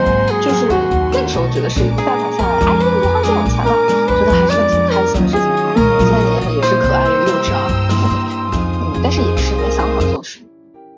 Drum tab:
HH |xxxxxxxx|xxxxxxxx|xxxxxxxx|xxxxxxxx|
SD |--r--r--|r---r--r|--r--r--|r---r--r|
BD |o---o---|o--oo---|o--oo---|o--oo---|

HH |xxxxxxxx|xxxxxxxx|
SD |--r--r--|r---r--r|
BD |o---o---|o--oo--o|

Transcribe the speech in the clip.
就是那个时候觉得是贷款下来，哎，银行借我钱了，觉得还是个挺开心的事情哈。嗯现在也也是可爱又幼稚啊。嗯，但是也是没想好做什么。